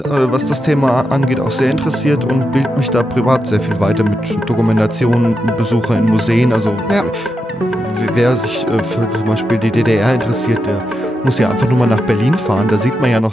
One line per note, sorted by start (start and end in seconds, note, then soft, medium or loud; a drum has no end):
0.05 0.48 D3 medium
0.05 7.57 E3 medium
0.05 0.48 D4 loud
0.05 7.57 E4 medium
0.05 0.16 A4 medium
0.05 3.79 B4 medium
0.17 0.26 C5 medium
0.17 cross-stick soft
0.28 0.34 E5 medium
0.40 2.27 A2 medium
0.40 2.27 E3 medium
0.40 2.27 A3 loud
0.40 0.46 A5 medium
0.52 1.14 C3 medium
0.52 1.14 C4 loud
0.52 0.61 E5 loud
0.52 cross-stick soft
0.64 0.69 C5 medium
0.76 0.87 A4 medium
0.88 0.97 C5 medium
0.88 cross-stick soft
0.99 1.11 E5 medium
1.11 1.20 A5 medium
1.23 2.08 C3 medium
1.23 2.08 C4 loud
1.23 1.28 E5 medium
1.23 cross-stick soft
1.35 1.40 C5 medium
1.47 1.58 A4 loud
1.59 1.67 C5 medium
1.59 cross-stick soft
1.70 1.76 E5 medium
1.82 1.88 A5 medium
1.94 2.03 E5 medium
1.94 cross-stick soft
2.06 2.11 C5 medium
2.17 3.74 B2 medium
2.17 3.74 B3 loud
2.17 2.29 A4 medium
2.29 4.16 A2 medium
2.29 4.16 E3 medium
2.29 4.16 A3 loud
2.29 2.38 C5 medium
2.29 cross-stick soft
2.41 2.52 E5 medium
2.53 2.62 A5 medium
2.65 2.70 E5 medium
2.65 cross-stick soft
2.77 2.82 C5 medium
2.88 3.00 A4 loud
3.00 3.09 C5 medium
3.00 cross-stick soft
3.12 3.17 E5 medium
3.24 3.29 A5 medium
3.35 3.45 E5 medium
3.35 cross-stick soft
3.48 3.53 C5 medium
3.59 3.71 A4 medium
3.71 3.80 C5 medium
3.71 cross-stick soft
3.83 4.26 E3 medium
3.83 4.26 E4 loud
3.83 3.94 E5 medium
3.95 4.04 A5 medium
4.06 4.12 E5 loud
4.06 cross-stick medium
4.18 6.05 A2 medium
4.18 6.05 E3 medium
4.18 4.24 C5 medium
4.30 4.92 G#3 medium
4.30 4.92 G#4 loud
4.30 4.42 A4 loud
4.42 4.51 C5 medium
4.42 cross-stick soft
4.54 4.59 E5 medium
4.66 4.71 A5 medium
4.77 4.87 E5 medium
4.77 cross-stick soft
4.89 4.95 C5 medium
5.01 5.86 B3 medium
5.01 5.12 A4 medium
5.01 5.86 B4 loud
5.13 5.22 C5 medium
5.13 cross-stick soft
5.24 5.36 E5 medium
5.37 5.45 A5 medium
5.48 5.54 E5 loud
5.48 cross-stick soft
5.60 5.66 C5 medium
5.72 5.83 A4 medium
5.84 5.93 C5 medium
5.84 cross-stick soft
5.95 7.51 B3 medium
5.95 7.51 B4 loud
5.95 6.01 E5 medium
6.07 6.88 A2 medium
6.07 6.88 E3 medium
6.07 6.88 A3 medium
6.07 6.13 A5 medium
6.19 6.28 E5 loud
6.19 cross-stick soft
6.31 6.36 C5 medium
6.43 6.54 A4 medium
6.55 6.64 C5 medium
6.55 cross-stick soft
6.66 6.78 E5 medium
6.78 6.87 A5 medium
6.90 6.99 A2 medium
6.90 6.99 E3 medium
6.90 6.99 A3 medium
6.90 6.95 E5 medium
6.90 cross-stick soft
7.02 7.10 A2 medium
7.02 7.10 E3 medium
7.02 7.10 A3 medium
7.02 7.07 C5 medium
7.14 7.25 A4 medium
7.26 7.34 C5 medium
7.26 cross-stick medium
7.37 7.43 E5 medium
7.49 7.55 A5 medium
7.61 8.04 F#3 medium
7.61 13.22 F#3 medium
7.61 13.22 C#4 medium
7.61 8.04 F#4 loud
7.61 7.72 F#4 loud
7.61 11.35 G#4 medium
7.73 7.82 A4 medium
7.73 cross-stick medium
7.84 7.90 C#5 medium
7.96 9.83 F#3 medium
7.96 9.83 C#4 medium
7.96 9.83 F#4 loud
7.96 8.02 F#5 medium
8.08 8.70 E3 medium
8.08 8.70 E4 medium
8.08 8.17 C#5 loud
8.08 cross-stick soft
8.20 8.25 A4 medium
8.32 8.43 F#4 medium
8.44 8.53 A4 medium
8.44 cross-stick soft
8.55 8.67 C#5 medium
8.67 8.76 F#5 medium
8.79 9.64 E3 medium
8.79 9.64 E4 loud
8.79 8.84 C#5 medium
8.79 cross-stick soft
8.91 8.96 A4 medium
9.03 9.14 F#4 medium
9.15 9.23 A4 medium
9.15 cross-stick medium
9.26 9.32 C#5 medium
9.38 9.44 F#5 medium
9.50 9.59 C#5 medium
9.50 cross-stick soft
9.62 9.67 A4 medium
9.73 11.30 D#3 medium
9.73 11.29 D#4 loud
9.73 9.85 F#4 medium
9.85 11.71 F#3 medium
9.85 11.72 C#4 medium
9.85 11.72 F#4 medium
9.85 9.94 A4 medium
9.85 cross-stick medium
9.97 10.08 C#5 medium
10.09 10.18 F#5 medium
10.21 10.26 C#5 medium
10.21 cross-stick medium
10.33 10.38 A4 medium
10.44 10.56 F#4 loud
10.56 10.65 A4 medium
10.56 cross-stick soft
10.68 10.73 C#5 medium
10.80 10.85 F#5 medium
10.91 11.01 C#5 loud
10.91 cross-stick soft
11.04 11.09 A4 medium
11.15 11.27 F#4 medium
11.27 11.36 A4 medium
11.27 cross-stick soft
11.38 11.82 A3 medium
11.38 13.22 F#4 medium
11.38 11.82 A4 loud
11.38 11.50 C#5 medium
11.51 11.60 F#5 medium
11.62 11.68 C#5 loud
11.62 cross-stick medium
11.74 13.22 F#3 medium
11.74 13.22 C#4 medium
11.74 13.22 F#4 loud
11.74 11.80 A4 medium
11.86 12.48 G#3 medium
11.86 11.97 F#4 loud
11.86 12.48 G#4 medium
11.98 12.07 A4 medium
11.98 cross-stick medium
12.10 12.15 C#5 medium
12.22 12.27 F#5 medium
12.33 12.42 C#5 loud
12.33 cross-stick soft
12.45 12.51 A4 medium
12.57 13.22 A3 medium
12.57 12.68 F#4 medium
12.57 13.22 A4 loud
12.69 12.78 A4 medium
12.69 cross-stick soft
12.80 12.92 C#5 medium
12.93 13.01 F#5 medium
13.04 13.10 C#5 medium
13.04 cross-stick medium
13.16 13.22 A4 medium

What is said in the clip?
äh, was das Thema angeht, auch sehr interessiert und bild mich da privat sehr viel weiter mit Dokumentationen, Besucher in Museen. Also Ja. wer sich äh, für zum Beispiel die DDR interessiert, der muss ja einfach nur mal nach Berlin fahren. Da sieht man ja noch